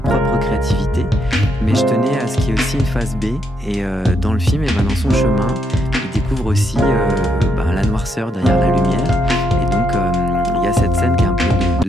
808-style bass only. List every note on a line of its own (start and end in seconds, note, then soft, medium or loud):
0.07 0.51 F1 loud
0.49 0.69 C2 loud
0.70 0.92 F1 loud
0.91 1.03 F2 loud
1.01 1.11 F1 medium
1.12 1.34 E1 loud
1.33 1.43 G#2 loud
1.43 1.66 F1 loud
1.64 1.74 G#2 loud
2.38 2.78 F1 loud
2.80 4.02 F1 loud
4.06 4.46 F2 loud
4.48 4.70 G#1 loud
4.69 4.79 F2 loud
4.79 5.01 F2 loud
5.00 5.10 C2 loud
5.11 5.51 F1 loud
5.74 5.94 F1 loud
6.15 6.48 E1 loud
6.47 6.64 G#2 loud
6.63 6.78 E1 medium
6.78 7.22 F1 loud
7.20 7.40 C2 loud
7.41 7.64 F1 loud
7.62 7.74 F2 loud
7.73 7.83 F1 loud
7.83 8.04 E1 loud
8.46 9.07 F1 loud
9.09 9.49 F1 loud
9.51 10.73 F1 loud
10.77 11.17 F2 loud
11.19 11.41 G#1 loud
11.40 11.50 F2 loud
11.50 11.73 F2 loud
11.71 11.81 C2 loud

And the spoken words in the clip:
propre créativité. Mais je tenais à ce qu'il y ait aussi une phase B. Et euh, dans le film, et ben dans son chemin, il découvre aussi euh, ben, la noirceur derrière la lumière. Et donc euh, il y a cette scène qui est un peu de, de